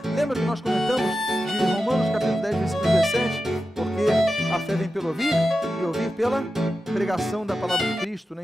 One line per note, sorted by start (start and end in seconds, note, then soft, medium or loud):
0.04 0.24 A2 medium
0.04 0.24 E3 medium
0.04 0.24 G3 medium
0.04 0.24 C#4 medium
0.04 0.25 E4 medium
0.04 0.25 A4 medium
0.35 0.46 A2 medium
0.35 0.46 E3 medium
0.35 0.46 G3 medium
0.35 0.46 C#4 medium
0.35 0.47 E4 medium
0.35 0.47 A4 medium
0.66 0.86 D3 medium
0.66 0.86 F#3 medium
0.66 0.87 A3 medium
0.66 0.87 C#4 medium
0.66 0.87 F#4 medium
0.66 0.99 F#5 medium
0.97 1.08 D3 medium
0.97 1.08 F#3 medium
0.97 1.08 A3 medium
0.97 1.08 C#4 medium
0.97 1.09 F#4 medium
0.97 1.46 A5 loud
1.28 1.48 D3 medium
1.28 1.48 F#3 medium
1.28 1.49 A3 medium
1.28 1.49 C#4 medium
1.28 1.49 F#4 medium
1.47 1.79 F#5 medium
1.58 1.70 D3 medium
1.58 1.70 F#3 medium
1.58 1.70 A3 medium
1.58 1.70 C#4 medium
1.58 1.70 F#4 medium
1.78 1.89 E5 medium
1.90 2.10 F#2 medium
1.90 2.10 C#3 medium
1.90 2.10 E3 medium
1.90 2.11 A3 medium
1.90 2.11 C#4 medium
1.90 2.11 F#4 medium
1.90 2.37 E5 medium
2.20 2.32 F#2 medium
2.20 2.32 C#3 medium
2.20 2.32 E3 medium
2.20 2.32 A3 medium
2.20 2.32 C#4 medium
2.20 2.32 F#4 medium
2.51 2.72 F#2 medium
2.51 2.72 C#3 medium
2.51 2.72 E3 medium
2.51 2.72 A3 medium
2.51 2.72 C#4 medium
2.51 2.73 F#4 medium
2.72 2.86 C#5 medium
2.83 2.94 F#2 medium
2.83 2.94 C#3 medium
2.83 2.94 E3 medium
2.83 2.94 A3 medium
2.83 2.95 C#4 medium
2.83 2.95 F#4 medium
2.83 3.05 E5 loud
3.03 3.34 D5 loud
3.14 3.34 F#2 medium
3.14 3.34 C#3 medium
3.14 3.34 F#3 medium
3.14 3.35 A3 medium
3.14 3.35 D4 medium
3.14 3.35 F#4 medium
3.45 3.56 F#2 medium
3.45 3.56 C#3 medium
3.45 3.56 F#3 medium
3.45 3.56 A3 medium
3.45 3.56 D4 medium
3.45 3.56 F#4 medium
3.76 3.96 F#2 medium
3.76 3.96 C#3 medium
3.76 3.97 F#3 medium
3.76 3.97 A3 medium
3.76 3.97 D4 medium
3.76 3.97 F#4 medium
3.96 4.10 C#5 medium
4.06 4.18 F#2 medium
4.06 4.18 C#3 medium
4.06 4.18 F#3 medium
4.06 4.18 A3 medium
4.06 4.18 D4 medium
4.06 4.19 F#4 medium
4.06 4.29 E5 loud
4.27 4.58 D5 loud
4.38 4.58 E3 medium
4.38 4.58 B3 medium
4.38 4.59 D4 medium
4.38 4.59 G4 medium
4.69 4.80 E3 medium
4.69 4.80 B3 medium
4.69 4.80 D4 medium
4.69 4.81 G4 medium
5.00 5.20 E3 medium
5.00 5.20 B3 medium
5.00 5.21 D4 medium
5.00 5.21 G4 medium
5.19 5.33 F5 loud
5.31 5.42 E3 medium
5.31 5.42 B3 medium
5.31 5.43 D4 medium
5.31 5.43 G4 medium
5.31 5.52 E5 medium
5.51 5.82 C#5 medium
5.62 5.82 A2 medium
5.62 5.82 E3 medium
5.62 5.83 G3 medium
5.62 5.83 C#4 medium
5.62 5.83 E4 medium
5.62 5.83 A4 medium
5.93 6.04 A2 medium
5.93 6.04 E3 medium
5.93 6.05 G3 medium
5.93 6.05 C#4 medium
5.93 6.05 E4 medium
5.93 6.05 A4 medium
6.24 6.44 A2 medium
6.24 6.45 E3 medium
6.24 6.45 G3 medium
6.24 6.45 C#4 medium
6.24 6.45 E4 medium
6.24 6.45 A4 medium
6.55 6.66 A2 medium
6.55 6.66 E3 medium
6.55 6.66 G3 medium
6.55 6.67 C#4 medium
6.55 6.67 E4 medium
6.55 6.67 A4 medium
6.86 7.07 B2 medium
6.86 7.07 F#3 medium
6.86 7.07 A3 medium
6.86 7.07 D4 medium
6.86 7.07 F#4 medium
7.17 7.28 B2 medium
7.17 7.29 F#3 medium
7.17 7.29 A3 medium
7.17 7.29 D4 medium
7.17 7.29 F#4 medium
7.48 7.69 B2 medium
7.48 7.69 F#3 medium
7.48 7.69 A3 medium
7.48 7.69 D4 medium
7.48 7.69 F#4 medium
7.69 7.81 F#5 loud
7.79 7.90 B2 medium
7.79 7.91 F#3 medium
7.79 7.91 A3 medium
7.79 7.91 D4 medium
7.79 7.91 F#4 medium
7.79 7.98 F5 medium
7.99 8.04 D5 medium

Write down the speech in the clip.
Lembra que nós comentamos de Romanos capítulo 10, versículo 17? Porque a fé vem pelo ouvir e ouvir pela pregação da palavra de Cristo, né?